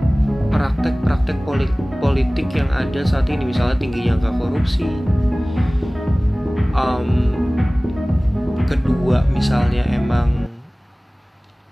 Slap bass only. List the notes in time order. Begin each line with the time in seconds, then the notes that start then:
0.02 C#2
0.40 G#1
0.78 B1
1.03 B1
1.28 F#2
1.79 F#2
2.04 B1
2.42 F#2
2.80 F#2
3.05 B1
3.30 F#2
3.81 F#2
4.06 B1
4.43 F#2
4.81 F#2
5.07 G#1
5.32 D#2
5.82 D#2
6.07 G#1
6.45 D#2
6.83 D#2
7.08 G#1
7.33 D#2
7.84 D#2
8.09 G#1
8.47 D#2
8.85 F1
9.10 F#1
9.35 C#2
9.85 C#2
10.11 F#1